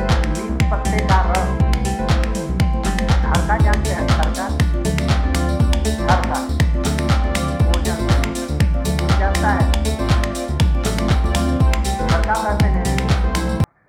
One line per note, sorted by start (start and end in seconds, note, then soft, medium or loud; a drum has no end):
0.00 0.31 G1 medium
0.00 0.84 G3 loud
0.00 0.32 A3 loud
0.00 0.66 B3 medium
0.00 0.32 E4 medium
0.00 0.66 B4 medium
0.00 0.32 C5 loud
0.09 1.35 E4 medium
0.09 kick loud
0.09 clap loud
0.09 muted conga medium
0.09 high conga loud
0.24 finger snap medium
0.35 0.44 A3 medium
0.35 0.44 E4 medium
0.35 0.44 C5 medium
0.35 open hi-hat medium
0.35 high conga medium
0.48 0.57 C2 medium
0.48 muted conga soft
0.60 1.59 C4 medium
0.60 finger snap medium
0.60 kick loud
0.60 mid tom loud
0.74 0.81 A3 medium
0.74 0.81 E4 medium
0.74 0.81 C5 loud
0.74 muted conga medium
0.85 1.19 C2 medium
0.85 1.84 G3 loud
0.85 mid tom medium
0.85 open hi-hat medium
0.85 low conga medium
0.98 1.06 A3 medium
0.98 1.06 E4 medium
0.98 1.06 C5 loud
0.98 finger snap medium
0.98 muted conga soft
1.10 kick loud
1.10 clap loud
1.23 1.56 C2 medium
1.23 1.57 A3 loud
1.23 1.57 E4 medium
1.23 1.57 C5 loud
1.23 1.79 C5 medium
1.35 2.10 E4 medium
1.35 finger snap medium
1.35 open hi-hat medium
1.35 muted conga medium
1.35 low conga medium
1.60 1.94 C2 loud
1.60 1.75 A3 loud
1.60 1.79 C4 medium
1.60 1.75 E4 medium
1.60 1.75 C5 loud
1.60 kick loud
1.60 muted conga medium
1.60 high conga loud
1.73 2.66 B3 medium
1.73 finger snap medium
1.85 2.84 G3 loud
1.85 open hi-hat loud
1.85 muted conga soft
1.98 2.31 G1 medium
1.98 2.32 A3 loud
1.98 2.32 E4 medium
1.98 2.66 B4 medium
1.98 2.32 C5 loud
1.98 high conga medium
2.09 3.35 E4 medium
2.09 kick loud
2.09 clap loud
2.09 muted conga medium
2.09 high conga loud
2.24 finger snap medium
2.35 2.44 A3 medium
2.35 2.44 E4 medium
2.35 2.44 C5 medium
2.35 mid tom medium
2.35 open hi-hat medium
2.35 high conga medium
2.48 2.57 C2 medium
2.48 muted conga soft
2.48 low conga medium
2.60 4.40 C4 medium
2.60 finger snap medium
2.60 kick loud
2.60 mid tom medium
2.73 2.81 A3 loud
2.73 2.81 E4 medium
2.73 2.81 C5 loud
2.73 muted conga medium
2.84 3.18 G1 loud
2.84 3.65 G3 loud
2.84 clap medium
2.84 open hi-hat medium
2.84 high conga loud
2.84 low conga loud
2.98 3.06 A3 medium
2.98 3.06 E4 medium
2.98 3.06 C5 medium
2.98 finger snap medium
2.98 muted conga soft
3.10 kick loud
3.10 clap loud
3.23 3.56 C2 loud
3.23 3.57 A3 medium
3.23 3.57 E4 medium
3.23 3.57 C5 loud
3.23 3.98 C5 medium
3.23 high conga medium
3.34 4.16 E4 medium
3.34 finger snap medium
3.34 kick medium
3.34 mid tom medium
3.34 open hi-hat medium
3.34 muted conga medium
3.34 low conga loud
3.59 3.94 D2 loud
3.59 3.75 C4 loud
3.59 4.60 D4 medium
3.59 3.75 F4 medium
3.59 3.75 D5 loud
3.59 kick loud
3.59 tambourine medium
3.59 muted conga medium
3.59 high conga loud
3.73 finger snap medium
3.85 4.84 A3 loud
3.85 open hi-hat loud
3.85 tambourine medium
3.85 muted conga soft
3.98 4.31 A1 medium
3.98 4.32 C4 loud
3.98 4.32 F4 medium
3.98 5.17 C5 medium
3.98 4.32 D5 loud
3.98 tambourine soft
4.10 5.35 F4 medium
4.10 kick loud
4.10 clap loud
4.10 tambourine medium
4.10 muted conga medium
4.10 high conga loud
4.23 finger snap medium
4.35 4.44 C4 medium
4.35 4.44 F4 medium
4.35 4.44 D5 medium
4.35 open hi-hat medium
4.35 tambourine medium
4.35 high conga medium
4.49 4.57 D2 medium
4.49 tambourine soft
4.49 muted conga soft
4.60 5.59 D4 medium
4.60 finger snap medium
4.60 kick loud
4.60 mid tom medium
4.60 tambourine medium
4.73 4.81 C4 loud
4.73 4.81 F4 medium
4.73 4.81 D5 loud
4.73 muted conga medium
4.85 5.19 D2 medium
4.85 5.85 A3 loud
4.85 mid tom medium
4.85 open hi-hat medium
4.85 tambourine loud
4.85 low conga medium
4.98 5.06 C4 medium
4.98 5.06 F4 medium
4.98 5.06 D5 loud
4.98 finger snap medium
4.98 tambourine soft
4.98 muted conga soft
5.10 6.90 C4 medium
5.10 kick loud
5.10 clap loud
5.10 tambourine soft
5.23 5.56 D2 medium
5.23 5.57 C4 medium
5.23 5.57 F4 medium
5.23 5.57 D5 loud
5.23 6.34 D5 medium
5.35 6.09 F4 medium
5.35 finger snap loud
5.35 open hi-hat medium
5.35 tambourine medium
5.35 muted conga medium
5.35 low conga loud
5.49 tambourine soft
5.59 5.94 D2 loud
5.59 5.75 C4 loud
5.59 6.59 D4 medium
5.59 5.75 F4 medium
5.59 5.75 D5 loud
5.59 kick loud
5.59 tambourine medium
5.59 muted conga medium
5.59 high conga loud
5.73 finger snap loud
5.85 6.84 A3 loud
5.85 open hi-hat medium
5.85 tambourine loud
5.85 muted conga soft
5.98 6.31 A1 medium
5.98 6.32 C4 medium
5.98 6.32 F4 medium
5.98 7.17 C5 medium
5.98 6.32 D5 loud
5.98 tambourine soft
6.10 7.35 F4 medium
6.10 kick loud
6.10 clap loud
6.10 tambourine medium
6.10 muted conga medium
6.10 high conga loud
6.24 finger snap medium
6.34 6.44 C4 medium
6.34 6.44 F4 medium
6.34 6.44 D5 medium
6.34 open hi-hat medium
6.34 tambourine medium
6.49 6.57 D2 medium
6.49 tambourine soft
6.49 muted conga soft
6.60 7.60 D4 medium
6.60 finger snap loud
6.60 kick loud
6.60 mid tom medium
6.60 tambourine medium
6.73 6.81 C4 medium
6.73 6.81 F4 medium
6.73 6.81 D5 loud
6.73 muted conga medium
6.85 7.19 D2 medium
6.85 7.85 A3 loud
6.85 clap medium
6.85 open hi-hat loud
6.85 tambourine loud
6.85 high conga loud
6.85 low conga loud
6.98 7.06 C4 medium
6.98 7.06 F4 medium
6.98 7.06 D5 loud
6.98 finger snap medium
6.98 tambourine soft
6.98 muted conga soft
7.10 8.90 C4 medium
7.10 kick loud
7.10 clap loud
7.10 tambourine medium
7.23 7.56 D2 medium
7.23 7.57 C4 medium
7.23 7.57 F4 medium
7.23 7.57 D5 loud
7.23 8.35 D5 medium
7.23 high conga loud
7.35 8.09 F4 medium
7.35 finger snap loud
7.35 mid tom medium
7.35 open hi-hat medium
7.35 tambourine medium
7.35 muted conga medium
7.35 low conga medium
7.48 tambourine soft
7.59 7.94 D2 loud
7.59 7.75 C4 medium
7.59 8.59 D4 medium
7.59 7.75 F4 medium
7.59 7.75 D5 loud
7.59 kick loud
7.59 tambourine soft
7.59 muted conga medium
7.59 high conga loud
7.74 finger snap loud
7.85 8.85 A3 loud
7.85 open hi-hat loud
7.85 tambourine loud
7.85 muted conga soft
7.98 8.31 A1 medium
7.98 8.32 C4 loud
7.98 8.32 F4 medium
7.98 9.17 C5 medium
7.98 8.32 D5 loud
7.98 tambourine soft
8.10 9.35 F4 medium
8.10 kick loud
8.10 clap loud
8.10 tambourine medium
8.10 muted conga medium
8.10 high conga loud
8.24 finger snap medium
8.35 8.44 C4 medium
8.35 8.44 F4 medium
8.35 8.44 D5 loud
8.35 open hi-hat medium
8.35 tambourine medium
8.35 high conga medium
8.48 8.58 D2 medium
8.48 tambourine soft
8.48 muted conga soft
8.60 9.60 D4 medium
8.60 finger snap loud
8.60 kick loud
8.60 mid tom medium
8.60 tambourine medium
8.74 8.81 C4 loud
8.74 8.81 F4 medium
8.74 8.81 D5 loud
8.74 muted conga medium
8.84 9.19 D2 medium
8.84 9.85 A3 loud
8.84 mid tom medium
8.84 open hi-hat medium
8.84 tambourine loud
8.84 low conga loud
8.99 9.06 C4 medium
8.99 9.06 F4 medium
8.99 9.06 D5 loud
8.99 finger snap medium
8.99 tambourine soft
8.99 muted conga soft
9.09 10.90 C4 medium
9.09 kick loud
9.09 clap loud
9.09 tambourine medium
9.24 9.56 D2 medium
9.24 9.57 C4 medium
9.24 9.57 F4 medium
9.24 9.57 D5 loud
9.24 10.34 D5 medium
9.35 10.10 F4 medium
9.35 finger snap loud
9.35 open hi-hat medium
9.35 tambourine medium
9.35 muted conga soft
9.35 low conga loud
9.49 tambourine soft
9.60 9.94 D2 loud
9.60 9.75 C4 loud
9.60 10.60 D4 medium
9.60 9.75 F4 medium
9.60 9.75 D5 loud
9.60 kick loud
9.60 tambourine medium
9.60 muted conga soft
9.60 high conga loud
9.74 finger snap loud
9.85 10.85 A3 loud
9.85 open hi-hat medium
9.85 tambourine loud
9.85 muted conga soft
9.99 10.31 A1 medium
9.99 10.32 C4 loud
9.99 10.32 F4 medium
9.99 11.17 C5 medium
9.99 10.32 D5 loud
9.99 tambourine soft
10.10 11.35 F4 medium
10.10 kick loud
10.10 clap loud
10.10 tambourine medium
10.10 muted conga medium
10.10 high conga loud
10.24 finger snap medium
10.35 10.44 C4 medium
10.35 10.44 F4 medium
10.35 10.44 D5 medium
10.35 open hi-hat medium
10.35 tambourine loud
10.48 10.57 D2 medium
10.48 tambourine soft
10.48 muted conga soft
10.60 12.28 D4 medium
10.60 finger snap medium
10.60 kick loud
10.60 mid tom medium
10.60 tambourine soft
10.74 10.82 C4 medium
10.74 10.82 F4 medium
10.74 10.82 D5 loud
10.74 muted conga medium
10.85 11.19 A1 medium
10.85 12.85 A3 loud
10.85 clap medium
10.85 open hi-hat medium
10.85 tambourine medium
10.85 high conga loud
10.85 low conga medium
10.98 11.06 C4 medium
10.98 11.06 F4 medium
10.98 11.06 D5 loud
10.98 finger snap medium
10.98 tambourine soft
10.98 muted conga soft
11.10 11.60 C4 medium
11.10 kick loud
11.10 clap medium
11.10 tambourine medium
11.24 11.56 D2 medium
11.24 11.57 C4 medium
11.24 11.57 F4 medium
11.24 11.57 D5 loud
11.24 12.35 D5 medium
11.24 tambourine soft
11.24 high conga loud
11.35 12.17 F4 medium
11.35 finger snap loud
11.35 mid tom medium
11.35 open hi-hat medium
11.35 tambourine loud
11.35 muted conga soft
11.35 low conga medium
11.48 tambourine soft
11.60 11.94 C2 loud
11.60 11.75 A3 loud
11.60 12.05 C4 medium
11.60 11.75 E4 medium
11.60 11.75 C5 loud
11.60 kick loud
11.60 tambourine soft
11.60 muted conga soft
11.60 high conga loud
11.73 finger snap loud
11.84 12.84 G3 loud
11.84 open hi-hat medium
11.84 tambourine loud
11.84 muted conga soft
11.99 12.31 G1 medium
11.99 12.32 A3 medium
11.99 12.32 E4 medium
11.99 12.66 B4 medium
11.99 12.32 C5 loud
11.99 tambourine soft
12.10 13.35 E4 medium
12.10 kick loud
12.10 clap loud
12.10 tambourine medium
12.10 muted conga medium
12.10 high conga medium
12.24 finger snap medium
12.35 12.45 A3 medium
12.35 12.45 E4 medium
12.35 12.45 C5 medium
12.35 open hi-hat medium
12.35 tambourine loud
12.35 high conga medium
12.48 12.57 C2 medium
12.48 tambourine soft
12.48 muted conga soft
12.60 13.16 C4 medium
12.60 finger snap medium
12.60 kick loud
12.60 mid tom medium
12.60 tambourine medium
12.74 12.82 A3 loud
12.74 12.82 E4 medium
12.74 12.82 C5 loud
12.74 muted conga medium
12.85 13.19 C2 medium
12.85 13.64 G3 loud
12.85 mid tom medium
12.85 open hi-hat medium
12.85 tambourine medium
12.85 low conga loud
12.98 13.07 A3 medium
12.98 13.07 E4 medium
12.98 13.07 C5 loud
12.98 finger snap medium
12.98 tambourine soft
12.98 muted conga soft
13.10 13.30 B3 medium
13.10 kick loud
13.10 clap loud
13.10 tambourine medium
13.23 13.56 C2 medium
13.23 13.57 A3 medium
13.23 13.57 E4 medium
13.23 13.64 C5 medium
13.23 13.57 C5 loud
13.35 13.64 E4 medium
13.35 finger snap loud
13.35 open hi-hat medium
13.35 tambourine medium
13.35 muted conga soft
13.35 low conga medium
13.49 tambourine soft
13.60 13.64 C2 loud
13.60 13.64 A3 medium
13.60 13.64 C4 medium
13.60 13.64 E4 medium
13.60 13.64 C5 loud
13.60 kick loud
13.60 tambourine soft
13.60 muted conga medium
13.60 high conga loud